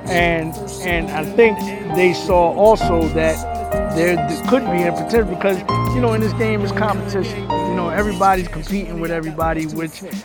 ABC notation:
X:1
M:3/4
L:1/8
Q:1/4=65
K:Cdor
V:1 name="Grand piano"
b3 a g2 | f2 e f g2 | c'4 b2 |]
V:2 name="Grand piano"
C,,2 G,2 [EG]2 | E,,2 G,2 [Ec]2 | B,,,2 G,2 [DB]2 |]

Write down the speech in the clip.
And and I think they saw also that there could be a potential because you know in this game it's competition. You know everybody's competing with everybody, which